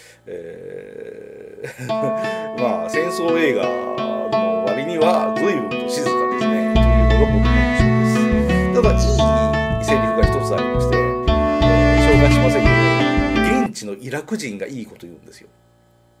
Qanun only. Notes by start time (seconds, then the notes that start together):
1.89 A3
2.24 A4
2.58 A3
2.94 F#4
3.28 B3
3.63 F#4
3.98 A3
4.32 A3
4.67 A4
5.01 A3
5.36 F#4
5.71 B3
6.06 F#4
6.41 A3
6.76 A3
7.10 A4
7.45 A3
7.80 F#4
8.15 B3
8.49 F#4
8.84 A3
9.19 A3
9.53 A4
9.88 A3
10.23 F#4
10.58 B3
10.92 F#4
11.28 A3
11.62 A3
11.97 A4
12.31 A3
12.66 G4
13.00 C4
13.36 G4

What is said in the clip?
えーまあ戦争映画の割には随分と静かですねというのが僕の印象です。ただいいセリフが一つありまして、えー紹介しませんけど現地のイラク人がいいこと言うんですよ。